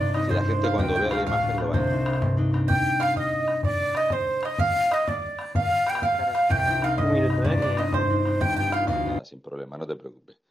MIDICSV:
0, 0, Header, 1, 5, 480
1, 0, Start_track
1, 0, Tempo, 317628
1, 1186, Time_signature, 6, 3, 24, 8
1, 13894, End_track
2, 0, Start_track
2, 0, Title_t, "Mandolin"
2, 0, Program_c, 0, 25
2, 0, Note_on_c, 0, 74, 83
2, 200, Note_off_c, 0, 74, 0
2, 229, Note_on_c, 0, 75, 63
2, 459, Note_off_c, 0, 75, 0
2, 465, Note_on_c, 0, 72, 69
2, 966, Note_on_c, 0, 77, 79
2, 967, Note_off_c, 0, 72, 0
2, 1192, Note_off_c, 0, 77, 0
2, 1198, Note_on_c, 0, 79, 78
2, 1427, Note_off_c, 0, 79, 0
2, 1445, Note_on_c, 0, 79, 90
2, 1660, Note_off_c, 0, 79, 0
2, 1680, Note_on_c, 0, 77, 66
2, 1894, Note_off_c, 0, 77, 0
2, 1912, Note_on_c, 0, 77, 79
2, 2362, Note_off_c, 0, 77, 0
2, 2622, Note_on_c, 0, 72, 64
2, 3537, Note_off_c, 0, 72, 0
2, 4051, Note_on_c, 0, 79, 89
2, 4526, Note_off_c, 0, 79, 0
2, 4532, Note_on_c, 0, 77, 85
2, 4758, Note_off_c, 0, 77, 0
2, 4787, Note_on_c, 0, 75, 73
2, 5503, Note_off_c, 0, 75, 0
2, 5509, Note_on_c, 0, 74, 75
2, 5992, Note_off_c, 0, 74, 0
2, 5998, Note_on_c, 0, 75, 89
2, 6212, Note_off_c, 0, 75, 0
2, 6227, Note_on_c, 0, 72, 71
2, 6678, Note_off_c, 0, 72, 0
2, 6728, Note_on_c, 0, 75, 77
2, 6942, Note_on_c, 0, 77, 87
2, 6959, Note_off_c, 0, 75, 0
2, 7421, Note_on_c, 0, 75, 79
2, 7443, Note_off_c, 0, 77, 0
2, 7641, Note_off_c, 0, 75, 0
2, 7666, Note_on_c, 0, 74, 75
2, 8333, Note_off_c, 0, 74, 0
2, 8396, Note_on_c, 0, 77, 81
2, 8841, Note_off_c, 0, 77, 0
2, 8863, Note_on_c, 0, 79, 75
2, 9102, Note_off_c, 0, 79, 0
2, 9108, Note_on_c, 0, 77, 80
2, 9557, Note_off_c, 0, 77, 0
2, 9592, Note_on_c, 0, 77, 80
2, 9806, Note_off_c, 0, 77, 0
2, 9827, Note_on_c, 0, 79, 92
2, 10059, Note_off_c, 0, 79, 0
2, 10083, Note_on_c, 0, 79, 88
2, 10296, Note_off_c, 0, 79, 0
2, 10336, Note_on_c, 0, 77, 81
2, 10539, Note_off_c, 0, 77, 0
2, 10547, Note_on_c, 0, 75, 83
2, 11247, Note_off_c, 0, 75, 0
2, 11253, Note_on_c, 0, 74, 72
2, 11499, Note_off_c, 0, 74, 0
2, 11517, Note_on_c, 0, 74, 88
2, 11755, Note_off_c, 0, 74, 0
2, 11766, Note_on_c, 0, 75, 73
2, 11992, Note_off_c, 0, 75, 0
2, 11998, Note_on_c, 0, 72, 77
2, 12709, Note_on_c, 0, 79, 86
2, 12731, Note_off_c, 0, 72, 0
2, 12924, Note_off_c, 0, 79, 0
2, 12942, Note_on_c, 0, 79, 84
2, 13175, Note_off_c, 0, 79, 0
2, 13181, Note_on_c, 0, 77, 75
2, 13402, Note_off_c, 0, 77, 0
2, 13418, Note_on_c, 0, 77, 73
2, 13872, Note_off_c, 0, 77, 0
2, 13894, End_track
3, 0, Start_track
3, 0, Title_t, "Flute"
3, 0, Program_c, 1, 73
3, 0, Note_on_c, 1, 74, 98
3, 213, Note_on_c, 1, 75, 91
3, 236, Note_off_c, 1, 74, 0
3, 447, Note_on_c, 1, 72, 78
3, 470, Note_off_c, 1, 75, 0
3, 1177, Note_off_c, 1, 72, 0
3, 1186, Note_on_c, 1, 79, 103
3, 1639, Note_off_c, 1, 79, 0
3, 1662, Note_on_c, 1, 77, 97
3, 1884, Note_off_c, 1, 77, 0
3, 1903, Note_on_c, 1, 77, 89
3, 2357, Note_off_c, 1, 77, 0
3, 2627, Note_on_c, 1, 72, 79
3, 3539, Note_off_c, 1, 72, 0
3, 4076, Note_on_c, 1, 79, 112
3, 4576, Note_on_c, 1, 77, 101
3, 4599, Note_off_c, 1, 79, 0
3, 4798, Note_off_c, 1, 77, 0
3, 4811, Note_on_c, 1, 75, 83
3, 5468, Note_off_c, 1, 75, 0
3, 5509, Note_on_c, 1, 74, 109
3, 5999, Note_on_c, 1, 75, 93
3, 6022, Note_off_c, 1, 74, 0
3, 6239, Note_on_c, 1, 72, 88
3, 6262, Note_off_c, 1, 75, 0
3, 6732, Note_on_c, 1, 75, 102
3, 6754, Note_off_c, 1, 72, 0
3, 6958, Note_on_c, 1, 77, 127
3, 6980, Note_off_c, 1, 75, 0
3, 7460, Note_on_c, 1, 75, 100
3, 7483, Note_off_c, 1, 77, 0
3, 7687, Note_on_c, 1, 74, 78
3, 7710, Note_off_c, 1, 75, 0
3, 8394, Note_off_c, 1, 74, 0
3, 8411, Note_on_c, 1, 77, 115
3, 8912, Note_on_c, 1, 79, 100
3, 8935, Note_off_c, 1, 77, 0
3, 9147, Note_on_c, 1, 77, 97
3, 9169, Note_off_c, 1, 79, 0
3, 9852, Note_on_c, 1, 79, 122
3, 9875, Note_off_c, 1, 77, 0
3, 10338, Note_on_c, 1, 77, 97
3, 10361, Note_off_c, 1, 79, 0
3, 10564, Note_on_c, 1, 75, 83
3, 10587, Note_off_c, 1, 77, 0
3, 11272, Note_off_c, 1, 75, 0
3, 11296, Note_on_c, 1, 74, 100
3, 11765, Note_on_c, 1, 75, 88
3, 11788, Note_off_c, 1, 74, 0
3, 12006, Note_on_c, 1, 72, 90
3, 12029, Note_off_c, 1, 75, 0
3, 12715, Note_on_c, 1, 79, 123
3, 12737, Note_off_c, 1, 72, 0
3, 12957, Note_off_c, 1, 79, 0
3, 12966, Note_on_c, 1, 79, 99
3, 13207, Note_on_c, 1, 77, 88
3, 13230, Note_off_c, 1, 79, 0
3, 13431, Note_off_c, 1, 77, 0
3, 13442, Note_on_c, 1, 77, 72
3, 13885, Note_off_c, 1, 77, 0
3, 13894, End_track
4, 0, Start_track
4, 0, Title_t, "Harp"
4, 0, Program_c, 2, 46
4, 0, Note_on_c, 2, 31, 67
4, 0, Note_on_c, 2, 43, 69
4, 0, Note_on_c, 2, 60, 46
4, 0, Note_on_c, 2, 62, 44
4, 5, Note_on_c, 2, 63, 55
4, 223, Note_off_c, 2, 60, 0
4, 227, Note_off_c, 2, 62, 0
4, 229, Note_on_c, 2, 60, 49
4, 233, Note_on_c, 2, 62, 46
4, 238, Note_off_c, 2, 63, 0
4, 244, Note_on_c, 2, 63, 58
4, 447, Note_off_c, 2, 43, 0
4, 465, Note_on_c, 2, 43, 66
4, 713, Note_off_c, 2, 60, 0
4, 719, Note_on_c, 2, 60, 50
4, 727, Note_off_c, 2, 62, 0
4, 733, Note_off_c, 2, 63, 0
4, 733, Note_on_c, 2, 62, 41
4, 739, Note_on_c, 2, 63, 44
4, 931, Note_off_c, 2, 60, 0
4, 937, Note_on_c, 2, 60, 50
4, 943, Note_off_c, 2, 62, 0
4, 948, Note_off_c, 2, 63, 0
4, 949, Note_on_c, 2, 62, 34
4, 954, Note_on_c, 2, 63, 49
4, 1179, Note_on_c, 2, 38, 71
4, 1185, Note_on_c, 2, 50, 69
4, 1261, Note_off_c, 2, 31, 0
4, 1261, Note_off_c, 2, 43, 0
4, 1269, Note_off_c, 2, 63, 0
4, 1439, Note_on_c, 2, 57, 47
4, 1447, Note_off_c, 2, 62, 0
4, 1451, Note_on_c, 2, 65, 60
4, 1453, Note_on_c, 2, 62, 45
4, 1672, Note_off_c, 2, 57, 0
4, 1677, Note_off_c, 2, 62, 0
4, 1678, Note_on_c, 2, 57, 53
4, 1683, Note_on_c, 2, 62, 50
4, 1684, Note_off_c, 2, 65, 0
4, 1690, Note_on_c, 2, 65, 57
4, 1921, Note_on_c, 2, 45, 76
4, 1982, Note_off_c, 2, 50, 0
4, 2152, Note_off_c, 2, 57, 0
4, 2158, Note_on_c, 2, 57, 43
4, 2159, Note_off_c, 2, 62, 0
4, 2165, Note_on_c, 2, 62, 47
4, 2173, Note_off_c, 2, 65, 0
4, 2179, Note_on_c, 2, 65, 46
4, 2394, Note_off_c, 2, 57, 0
4, 2400, Note_on_c, 2, 57, 39
4, 2405, Note_off_c, 2, 62, 0
4, 2411, Note_on_c, 2, 62, 41
4, 2416, Note_off_c, 2, 65, 0
4, 2422, Note_on_c, 2, 65, 40
4, 2630, Note_on_c, 2, 36, 71
4, 2638, Note_on_c, 2, 48, 76
4, 2702, Note_off_c, 2, 38, 0
4, 2702, Note_off_c, 2, 45, 0
4, 2857, Note_off_c, 2, 60, 0
4, 2863, Note_on_c, 2, 60, 54
4, 2879, Note_off_c, 2, 62, 0
4, 2885, Note_on_c, 2, 62, 47
4, 2913, Note_on_c, 2, 63, 57
4, 3093, Note_off_c, 2, 60, 0
4, 3096, Note_off_c, 2, 62, 0
4, 3099, Note_on_c, 2, 60, 55
4, 3102, Note_on_c, 2, 62, 40
4, 3107, Note_off_c, 2, 63, 0
4, 3113, Note_on_c, 2, 63, 51
4, 3350, Note_on_c, 2, 43, 70
4, 3422, Note_off_c, 2, 48, 0
4, 3575, Note_off_c, 2, 60, 0
4, 3581, Note_on_c, 2, 60, 46
4, 3583, Note_off_c, 2, 62, 0
4, 3589, Note_on_c, 2, 62, 44
4, 3590, Note_off_c, 2, 63, 0
4, 3597, Note_on_c, 2, 63, 55
4, 3810, Note_off_c, 2, 60, 0
4, 3816, Note_on_c, 2, 60, 44
4, 3825, Note_off_c, 2, 62, 0
4, 3831, Note_on_c, 2, 62, 33
4, 3833, Note_off_c, 2, 63, 0
4, 3839, Note_on_c, 2, 63, 46
4, 4142, Note_off_c, 2, 36, 0
4, 4142, Note_off_c, 2, 43, 0
4, 6234, Note_off_c, 2, 65, 0
4, 7430, Note_off_c, 2, 57, 0
4, 7925, Note_off_c, 2, 63, 0
4, 8061, Note_off_c, 2, 62, 0
4, 8350, Note_off_c, 2, 60, 0
4, 9810, Note_on_c, 2, 36, 65
4, 9818, Note_on_c, 2, 48, 70
4, 10082, Note_on_c, 2, 60, 46
4, 10093, Note_on_c, 2, 62, 45
4, 10099, Note_on_c, 2, 63, 53
4, 10302, Note_off_c, 2, 60, 0
4, 10308, Note_on_c, 2, 60, 51
4, 10315, Note_off_c, 2, 63, 0
4, 10316, Note_off_c, 2, 62, 0
4, 10321, Note_on_c, 2, 63, 60
4, 10322, Note_on_c, 2, 62, 49
4, 10547, Note_on_c, 2, 43, 81
4, 10616, Note_off_c, 2, 48, 0
4, 10793, Note_off_c, 2, 60, 0
4, 10800, Note_on_c, 2, 60, 44
4, 10809, Note_off_c, 2, 63, 0
4, 10815, Note_on_c, 2, 63, 56
4, 10905, Note_off_c, 2, 62, 0
4, 11014, Note_off_c, 2, 60, 0
4, 11020, Note_on_c, 2, 60, 38
4, 11032, Note_on_c, 2, 62, 36
4, 11034, Note_off_c, 2, 63, 0
4, 11041, Note_on_c, 2, 63, 54
4, 11234, Note_off_c, 2, 43, 0
4, 11248, Note_on_c, 2, 31, 76
4, 11257, Note_on_c, 2, 43, 74
4, 11335, Note_off_c, 2, 36, 0
4, 11496, Note_off_c, 2, 60, 0
4, 11502, Note_on_c, 2, 60, 46
4, 11508, Note_off_c, 2, 62, 0
4, 11513, Note_off_c, 2, 63, 0
4, 11514, Note_on_c, 2, 62, 49
4, 11519, Note_on_c, 2, 63, 50
4, 11745, Note_off_c, 2, 60, 0
4, 11750, Note_off_c, 2, 62, 0
4, 11751, Note_on_c, 2, 60, 55
4, 11757, Note_off_c, 2, 63, 0
4, 11757, Note_on_c, 2, 62, 47
4, 11763, Note_on_c, 2, 63, 58
4, 11974, Note_off_c, 2, 43, 0
4, 11992, Note_on_c, 2, 43, 76
4, 12229, Note_off_c, 2, 60, 0
4, 12235, Note_on_c, 2, 60, 50
4, 12237, Note_off_c, 2, 62, 0
4, 12240, Note_off_c, 2, 63, 0
4, 12243, Note_on_c, 2, 62, 43
4, 12246, Note_on_c, 2, 63, 52
4, 12461, Note_off_c, 2, 60, 0
4, 12467, Note_on_c, 2, 60, 42
4, 12474, Note_off_c, 2, 62, 0
4, 12480, Note_on_c, 2, 62, 46
4, 12481, Note_off_c, 2, 63, 0
4, 12488, Note_on_c, 2, 63, 51
4, 12686, Note_off_c, 2, 31, 0
4, 12688, Note_off_c, 2, 43, 0
4, 12701, Note_on_c, 2, 31, 65
4, 12710, Note_on_c, 2, 43, 70
4, 12967, Note_on_c, 2, 59, 50
4, 12978, Note_on_c, 2, 65, 44
4, 12978, Note_on_c, 2, 67, 60
4, 13058, Note_off_c, 2, 60, 0
4, 13188, Note_off_c, 2, 59, 0
4, 13194, Note_on_c, 2, 59, 54
4, 13195, Note_off_c, 2, 65, 0
4, 13201, Note_off_c, 2, 67, 0
4, 13201, Note_on_c, 2, 65, 47
4, 13207, Note_on_c, 2, 67, 60
4, 13434, Note_on_c, 2, 38, 71
4, 13497, Note_off_c, 2, 43, 0
4, 13524, Note_off_c, 2, 63, 0
4, 13680, Note_off_c, 2, 59, 0
4, 13684, Note_off_c, 2, 65, 0
4, 13686, Note_on_c, 2, 59, 51
4, 13690, Note_on_c, 2, 65, 49
4, 13699, Note_off_c, 2, 67, 0
4, 13705, Note_on_c, 2, 67, 45
4, 13894, Note_off_c, 2, 31, 0
4, 13894, Note_off_c, 2, 38, 0
4, 13894, Note_off_c, 2, 59, 0
4, 13894, Note_off_c, 2, 62, 0
4, 13894, Note_off_c, 2, 65, 0
4, 13894, Note_off_c, 2, 67, 0
4, 13894, End_track
5, 0, Start_track
5, 0, Title_t, "Bodhran"
5, 218, Note_on_c, 9, 64, 57
5, 369, Note_off_c, 9, 64, 0
5, 467, Note_on_c, 9, 64, 78
5, 618, Note_off_c, 9, 64, 0
5, 712, Note_on_c, 9, 64, 26
5, 863, Note_off_c, 9, 64, 0
5, 961, Note_on_c, 9, 64, 44
5, 1112, Note_off_c, 9, 64, 0
5, 1187, Note_on_c, 9, 64, 81
5, 1338, Note_off_c, 9, 64, 0
5, 1447, Note_on_c, 9, 64, 23
5, 1598, Note_off_c, 9, 64, 0
5, 1676, Note_on_c, 9, 64, 66
5, 1827, Note_off_c, 9, 64, 0
5, 1915, Note_on_c, 9, 64, 81
5, 2066, Note_off_c, 9, 64, 0
5, 2167, Note_on_c, 9, 64, 23
5, 2318, Note_off_c, 9, 64, 0
5, 2389, Note_on_c, 9, 64, 52
5, 2540, Note_off_c, 9, 64, 0
5, 2628, Note_on_c, 9, 64, 93
5, 2779, Note_off_c, 9, 64, 0
5, 2877, Note_on_c, 9, 64, 22
5, 3029, Note_off_c, 9, 64, 0
5, 3115, Note_on_c, 9, 64, 61
5, 3225, Note_off_c, 9, 64, 0
5, 3225, Note_on_c, 9, 64, 58
5, 3354, Note_off_c, 9, 64, 0
5, 3354, Note_on_c, 9, 64, 77
5, 3505, Note_off_c, 9, 64, 0
5, 3594, Note_on_c, 9, 64, 28
5, 3745, Note_off_c, 9, 64, 0
5, 3840, Note_on_c, 9, 64, 45
5, 3991, Note_off_c, 9, 64, 0
5, 4075, Note_on_c, 9, 64, 91
5, 4226, Note_off_c, 9, 64, 0
5, 4327, Note_on_c, 9, 64, 20
5, 4478, Note_off_c, 9, 64, 0
5, 4549, Note_on_c, 9, 64, 55
5, 4700, Note_off_c, 9, 64, 0
5, 4775, Note_on_c, 9, 64, 63
5, 4926, Note_off_c, 9, 64, 0
5, 5028, Note_on_c, 9, 64, 26
5, 5179, Note_off_c, 9, 64, 0
5, 5254, Note_on_c, 9, 64, 48
5, 5405, Note_off_c, 9, 64, 0
5, 5488, Note_on_c, 9, 64, 80
5, 5639, Note_off_c, 9, 64, 0
5, 5736, Note_on_c, 9, 64, 24
5, 5887, Note_off_c, 9, 64, 0
5, 5965, Note_on_c, 9, 64, 53
5, 6116, Note_off_c, 9, 64, 0
5, 6197, Note_on_c, 9, 64, 81
5, 6349, Note_off_c, 9, 64, 0
5, 6450, Note_on_c, 9, 64, 26
5, 6601, Note_off_c, 9, 64, 0
5, 6691, Note_on_c, 9, 64, 61
5, 6842, Note_off_c, 9, 64, 0
5, 6929, Note_on_c, 9, 64, 85
5, 7080, Note_off_c, 9, 64, 0
5, 7183, Note_on_c, 9, 64, 25
5, 7334, Note_off_c, 9, 64, 0
5, 7430, Note_on_c, 9, 64, 72
5, 7581, Note_off_c, 9, 64, 0
5, 7670, Note_on_c, 9, 64, 73
5, 7822, Note_off_c, 9, 64, 0
5, 7926, Note_on_c, 9, 64, 27
5, 8077, Note_off_c, 9, 64, 0
5, 8139, Note_on_c, 9, 64, 52
5, 8291, Note_off_c, 9, 64, 0
5, 8386, Note_on_c, 9, 64, 87
5, 8537, Note_off_c, 9, 64, 0
5, 8636, Note_on_c, 9, 64, 26
5, 8787, Note_off_c, 9, 64, 0
5, 8863, Note_on_c, 9, 64, 61
5, 8995, Note_off_c, 9, 64, 0
5, 8995, Note_on_c, 9, 64, 67
5, 9098, Note_off_c, 9, 64, 0
5, 9098, Note_on_c, 9, 64, 73
5, 9249, Note_off_c, 9, 64, 0
5, 9363, Note_on_c, 9, 64, 27
5, 9515, Note_off_c, 9, 64, 0
5, 9592, Note_on_c, 9, 64, 46
5, 9743, Note_off_c, 9, 64, 0
5, 9830, Note_on_c, 9, 64, 88
5, 9981, Note_off_c, 9, 64, 0
5, 10081, Note_on_c, 9, 64, 25
5, 10232, Note_off_c, 9, 64, 0
5, 10310, Note_on_c, 9, 64, 53
5, 10461, Note_off_c, 9, 64, 0
5, 10547, Note_on_c, 9, 64, 74
5, 10698, Note_off_c, 9, 64, 0
5, 10801, Note_on_c, 9, 64, 22
5, 10952, Note_off_c, 9, 64, 0
5, 11032, Note_on_c, 9, 64, 53
5, 11183, Note_off_c, 9, 64, 0
5, 11253, Note_on_c, 9, 64, 88
5, 11404, Note_off_c, 9, 64, 0
5, 11745, Note_on_c, 9, 64, 57
5, 11896, Note_off_c, 9, 64, 0
5, 11976, Note_on_c, 9, 64, 82
5, 12127, Note_off_c, 9, 64, 0
5, 12233, Note_on_c, 9, 64, 26
5, 12384, Note_off_c, 9, 64, 0
5, 12474, Note_on_c, 9, 64, 46
5, 12625, Note_off_c, 9, 64, 0
5, 12712, Note_on_c, 9, 64, 79
5, 12863, Note_off_c, 9, 64, 0
5, 12963, Note_on_c, 9, 64, 22
5, 13114, Note_off_c, 9, 64, 0
5, 13184, Note_on_c, 9, 64, 58
5, 13335, Note_off_c, 9, 64, 0
5, 13406, Note_on_c, 9, 64, 79
5, 13558, Note_off_c, 9, 64, 0
5, 13677, Note_on_c, 9, 64, 25
5, 13828, Note_off_c, 9, 64, 0
5, 13894, End_track
0, 0, End_of_file